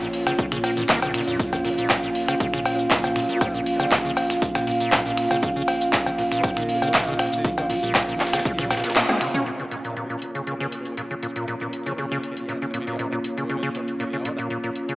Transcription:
Already playing: A#3 C#4 F4 C#5
0.01 A#1 A#2, closed hi-hat, shaker
0.13 closed hi-hat, open hi-hat, ride
0.27 C#3, finger snap, snare, closed hi-hat, cowbell, shaker
0.39 C#3, kick, closed hi-hat, shaker
0.52 A#2 C#3, finger snap, snare, closed hi-hat, shaker
0.64 A#3, closed hi-hat, open hi-hat, ride, cowbell
0.77 A#2, closed hi-hat, shaker
0.89 A#2 A#3, kick, snare, clap, closed hi-hat, shaker
1.02 C#3, snare, closed hi-hat, cowbell, shaker
1.14 A#2, finger snap, closed hi-hat, open hi-hat, ride
1.27 F2 A#2, closed hi-hat, shaker
1.39 A#2 F5, kick, closed hi-hat, shaker
1.53 C#3, closed hi-hat, cowbell, shaker
1.65 A#1 A#2, closed hi-hat, open hi-hat, ride
1.78 A#2, closed hi-hat, shaker
1.90 kick, snare, clap, closed hi-hat, cowbell, shaker
2.03 A#1 A#2, closed hi-hat, shaker
2.15 closed hi-hat, open hi-hat, ride
2.28 C#3, finger snap, closed hi-hat, cowbell, shaker
2.40 C#3, kick, closed hi-hat, shaker
2.54 A#2 C#3, finger snap, closed hi-hat, shaker
2.65 closed hi-hat, open hi-hat, ride, cowbell
2.79 closed hi-hat, shaker
2.91 A#2, kick, snare, clap, closed hi-hat, shaker
3.04 C#3, closed hi-hat, cowbell, shaker
3.16 A#2, finger snap, closed hi-hat, open hi-hat, ride
3.29 A#2, closed hi-hat, shaker
3.41 A#2, kick, closed hi-hat, cowbell, shaker
3.54 A#2, closed hi-hat, shaker
3.66 A#1, closed hi-hat, open hi-hat, ride
3.80 C#3, closed hi-hat, cowbell, shaker
3.91 C#3, kick, snare, clap, closed hi-hat, shaker
4.05 A#1 C#3, closed hi-hat, shaker
4.17 closed hi-hat, open hi-hat, ride, cowbell
4.30 finger snap, snare, closed hi-hat, shaker
4.42 A#2, kick, closed hi-hat, shaker
4.55 A#2 C#3, finger snap, snare, closed hi-hat, cowbell, shaker
4.67 A#2, closed hi-hat, open hi-hat, ride
4.80 A#2, closed hi-hat, shaker
4.92 A#2, kick, snare, clap, closed hi-hat, cowbell, shaker
5.06 A#2, snare, closed hi-hat, shaker
5.17 finger snap, closed hi-hat, open hi-hat, ride
5.31 A#2 C#3, closed hi-hat, cowbell, shaker
5.43 C#3, kick, closed hi-hat, shaker
5.56 C#3, closed hi-hat, shaker
5.68 A#1, closed hi-hat, open hi-hat, ride, cowbell
5.81 closed hi-hat, shaker
5.93 A#2, kick, snare, clap, closed hi-hat, shaker
6.06 A#1 C#3, closed hi-hat, cowbell, shaker
6.18 A#2, closed hi-hat, open hi-hat, ride
6.32 A#2, finger snap, closed hi-hat, shaker
6.44 A#2, kick, closed hi-hat, cowbell, shaker
6.57 A#2, finger snap, closed hi-hat, shaker
6.69 closed hi-hat, open hi-hat, ride
6.82 C#3, closed hi-hat, cowbell, shaker
6.94 A#2 C#3, kick, snare, clap, closed hi-hat, shaker
7.07 C#3, closed hi-hat, shaker
7.19 finger snap, closed hi-hat, open hi-hat, ride, cowbell
7.33 A#2, closed hi-hat, shaker
7.44 A#2, kick, closed hi-hat, shaker
7.58 C#3, closed hi-hat, cowbell, shaker
7.70 A#1 A#2, closed hi-hat, open hi-hat, ride
7.83 A#2, closed hi-hat, shaker
7.95 kick, snare, clap, closed hi-hat, cowbell, shaker
8.08 A#1 A#2, closed hi-hat, shaker
8.20 snare, clap, closed hi-hat, open hi-hat, ride
8.27 snare, closed hi-hat
8.33 C#3, finger snap, snare, closed hi-hat, cowbell, shaker
8.39 snare, closed hi-hat
8.45 C#3, kick, closed hi-hat, shaker
8.59 A#2 C#3, finger snap, snare, closed hi-hat, shaker
8.71 A#2, snare, closed hi-hat, open hi-hat, ride, cowbell
8.77 snare, closed hi-hat
8.84 A#2, snare, closed hi-hat, shaker
8.90 snare, closed hi-hat
8.96 A#2, clap, closed hi-hat, high tom, shaker
9.09 G#3, closed hi-hat, high tom, cowbell, shaker
9.21 C3, finger snap, closed hi-hat, open hi-hat, ride
9.34 C#4, closed hi-hat, mid tom, shaker
9.46 A#2 A#3 C#4 F4 C#5, closed hi-hat
9.60 C#3, closed hi-hat
9.71 A#2, closed hi-hat
9.85 A#2, closed hi-hat
9.97 A#2, closed hi-hat
10.10 A#2, closed hi-hat
10.22 closed hi-hat
10.35 C#3, closed hi-hat
10.47 C#3, closed hi-hat
10.60 C#3, closed hi-hat
10.72 closed hi-hat
10.85 closed hi-hat
10.97 A#2, closed hi-hat
11.11 C#3, closed hi-hat
11.23 A#2, closed hi-hat
11.36 A#2, closed hi-hat
11.48 A#2, closed hi-hat
11.61 A#2, closed hi-hat
11.73 closed hi-hat
11.86 C#3, closed hi-hat
11.98 C#3, closed hi-hat
12.12 C#3, closed hi-hat
12.23 closed hi-hat
12.37 closed hi-hat
12.49 A#2, closed hi-hat
12.62 C#3, closed hi-hat
12.74 A#2, closed hi-hat
12.87 A#2, closed hi-hat
12.99 A#2, closed hi-hat
13.12 A#2, closed hi-hat
13.24 closed hi-hat
13.38 C#3, closed hi-hat
13.49 C#3, closed hi-hat
13.63 C#3, closed hi-hat
13.75 closed hi-hat
13.88 closed hi-hat
14.00 A#2, closed hi-hat
14.13 C#3, closed hi-hat
14.25 A#2, closed hi-hat
14.38 A#2, closed hi-hat
14.50 A#2, closed hi-hat
14.64 A#2, closed hi-hat
14.76 closed hi-hat
14.89 C#3, closed hi-hat

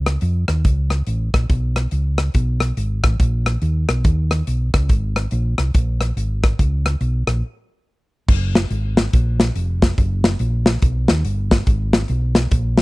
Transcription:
Already playing: C#2
0.06 cross-stick, closed hi-hat
0.21 F2, closed hi-hat
0.48 D#2, cross-stick, closed hi-hat
0.65 C#2, kick, closed hi-hat
0.90 cross-stick, closed hi-hat
1.07 A1, closed hi-hat
1.34 A#1, kick, cross-stick, closed hi-hat
1.49 B1, kick, closed hi-hat
1.76 cross-stick, closed hi-hat
1.91 C#2, closed hi-hat
2.18 cross-stick, closed hi-hat
2.34 B1, kick, closed hi-hat
2.60 cross-stick, closed hi-hat
2.77 G#1, closed hi-hat
3.03 A1, kick, cross-stick, closed hi-hat
3.20 A#1, kick, closed hi-hat
3.46 cross-stick, closed hi-hat
3.62 D#2, closed hi-hat
3.89 B1, cross-stick, closed hi-hat
4.04 D#2, kick, closed hi-hat
4.31 cross-stick, closed hi-hat
4.47 B1, closed hi-hat
4.74 C#2, kick, cross-stick, closed hi-hat
4.89 G#1, kick, closed hi-hat
5.16 cross-stick, closed hi-hat
5.31 A#1, closed hi-hat
5.58 C2, cross-stick, closed hi-hat
5.74 A#1, kick, closed hi-hat
6.01 cross-stick, closed hi-hat
6.17 G#1, closed hi-hat
6.43 kick, cross-stick, closed hi-hat
6.59 C#2, kick, closed hi-hat
6.86 cross-stick, closed hi-hat
7.01 B1, closed hi-hat
7.27 A#1, cross-stick, closed hi-hat
8.28 F#1, kick, crash
8.55 snare, closed hi-hat
8.70 G#1, closed hi-hat
8.97 snare, closed hi-hat
9.13 A#1, kick, closed hi-hat
9.40 snare, closed hi-hat
9.55 F1, closed hi-hat
9.82 kick, snare, closed hi-hat
9.98 F#1, kick, closed hi-hat
10.24 snare, closed hi-hat
10.39 A#1, closed hi-hat
10.66 snare, closed hi-hat
10.82 B1, kick, closed hi-hat
11.08 D#2, snare, closed hi-hat
11.25 G1, closed hi-hat
11.51 kick, snare, closed hi-hat
11.67 G#1, kick, closed hi-hat
11.93 snare, closed hi-hat
12.08 B1, closed hi-hat
12.35 snare, closed hi-hat
12.51 A#1, kick, closed hi-hat
12.78 snare, closed hi-hat

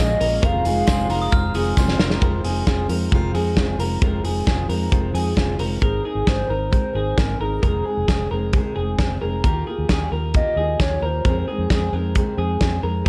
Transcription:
Already playing: A#1 A#2 C#3 A#3 G#4 D#5
0.00 F3 G#3 C#4 F4
0.20 A#1 C#4 F4 A#4, open hi-hat, tambourine
0.24 G#3
0.42 F1 F2 C3 D#3 G#3 C4 F4 A#4 F5, kick, closed hi-hat, tambourine
0.64 F1 D#3 G#3 C4 F4 G#4, open hi-hat, tambourine
0.87 F1 F2 C3 D#3 G#3 C4 G#4 C6, kick, snare, closed hi-hat, tambourine
0.92 F4
1.10 F1 G#3 C4 F4 A#4, open hi-hat, tambourine
1.14 D#3
1.22 D#6
1.32 F1 D#3 G#3 C4 F4 F6, kick, closed hi-hat, tambourine
1.54 F1 D#3 G#3 C4 F4 G#4, open hi-hat, tambourine
1.77 F1 F2 C3 D#3 G#3 C4 F4 C6, kick, snare, tambourine
1.88 snare
1.99 F1 G#3 C4 F4 A#4, snare, tambourine
2.10 snare
2.21 F1 F2 C3 D#3 G#3 C4 F4 A#4, kick, closed hi-hat
2.44 F1 G#3 C4 F4 G#4, open hi-hat
2.48 D#3
2.66 F1 D#3 G#3 C4 F4 G#4, kick, snare, closed hi-hat
2.88 F2 D#3 G#3 C4 F4 A#4, open hi-hat
3.11 F1 F2 C3 D#3 G#3 C4 F4, kick, closed hi-hat
3.34 F2 D#3 G#3 C4 F4 G#4, open hi-hat
3.56 F1 D#3 G#3 C4 F4, kick, snare, closed hi-hat
3.78 F1 D#3 G#3 C4 F4 A#4, open hi-hat
4.01 F1 F2 C3 D#3 G#3 C4 F4 A#4, kick, closed hi-hat
4.23 F1 D#3 G#3 C4 F4 G#4, open hi-hat
4.46 F1 D#3 G#3 C4 F4 G#4, kick, snare, closed hi-hat
4.68 F2 D#3 G#3 C4 F4 A#4, open hi-hat
4.90 F1 F2 C3 D#3 G#3 C4 F4, kick, closed hi-hat
5.12 F2 G#3 C4 F4 G#4, open hi-hat
5.16 D#3
5.34 F1 D#3 G#3 C4 F4, kick, snare, closed hi-hat
5.57 F1 D#3 G#3 C4 F4 A#4, open hi-hat
5.81 G#1 G#3 C4 D#4 G#4 A#4, kick, closed hi-hat
6.03 C4 D#4 G#4 A#4
6.15 G#1
6.25 G#1 G#3 C4 D#4 G#4 A#4 C5, kick, snare, closed hi-hat
6.47 G#1 C4 D#4 A#4
6.71 G#3 C4 D#4 A#4 C5, kick, closed hi-hat
6.93 G#1 C4 D#4 G#4 A#4
7.17 G#1 G#3 C4 D#4 A#4, kick, snare, closed hi-hat
7.39 G#1 C4 D#4 G#4 A#4
7.62 F1 F2 C3 D#3 G#3 C4 G#4 A#4, kick, closed hi-hat
7.84 D#3 G#3 C4 G#4
7.97 F1
8.08 F1 D#3 G#3 C4 G#4, kick, snare, closed hi-hat
8.31 F1 D#3 G#3 C4 G#4 A#4
8.53 F2 C3 D#3 G#3 C4 G#4, kick, closed hi-hat
8.76 F1 D#3 G#3 C4 G#4
8.98 F1 D#3 G#3 C4 G#4, kick, snare, closed hi-hat
9.21 F1 D#3 G#3 C4 G#4 A#4
9.44 D#2 D#3 A#3 F4 G4 A#4, kick, closed hi-hat
9.67 A#3 F4 G4 G#4
9.78 D#2
9.89 D#2 D#3 A#3 F4 G4 G#4, kick, snare, closed hi-hat
10.12 D#2 A#3 F4 G4 A#4
10.34 D#3 A#3 F4 G4 D#5, kick, closed hi-hat
10.56 D#2 F4 G4 G#4
10.62 A#3
10.80 D#2 D#3 A#3 F4 C#5, kick, snare, closed hi-hat
10.85 G4
11.02 D#2 F4 G4 A#4 C5
11.07 A#3
11.25 F2 C3 D#3 G#3 C4 A#4, kick, closed hi-hat
11.29 G#4
11.48 G#3 C4 G#4
11.52 D#3
11.58 F2
11.69 F2 D#3 G#3 C4 G#4, kick, snare, closed hi-hat
11.92 F2 D#3 G#3 C4 G#4 A#4
12.15 F2 C3 D#3 G#3 C4 G#4, kick, closed hi-hat
12.37 F2 D#3 G#3 C4 G#4
12.59 F2 D#3 G#3 C4 G#4, kick, snare, closed hi-hat
12.83 F2 D#3 G#3 C4 G#4 A#4

